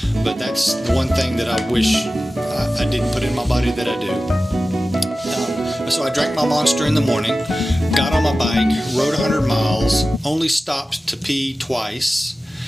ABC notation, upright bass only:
X:1
M:4/4
L:1/8
Q:1/4=141
K:A
V:1 name="Upright bass" clef=bass
A,,, z3 E,, E,,3 | D,, z3 A,,, A,,,3 | B,,, z3 F,, F,,3 | z8 |
A,,, z3 E,,2 E,,2 | D,, z3 A,,,2 A,,,2 |]